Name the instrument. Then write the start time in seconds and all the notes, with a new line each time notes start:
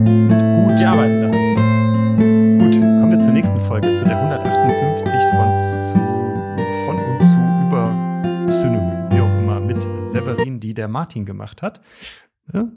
steel-string acoustic guitar
Already playing: A2 A3 C4
0.06 F4
0.29 A3 E4
0.69 G4
0.93 A4
1.32 A#4
1.55 A2 C5
1.94 C4
2.18 A3 A4
2.60 F4
2.81 E4
3.19 C4
3.43 G2
3.83 F4
4.05 G3 E4
4.45 G4
4.69 A4
5.06 G4
5.32 G2
5.72 D4
5.95 G3
6.35 D4
6.58 D4 A#4
6.97 D4
7.20 F3 G4
7.85 C4
8.24 F4
8.48 E4
9.10 G2 F4
9.75 A#3
10.15 A#3
10.38 A#4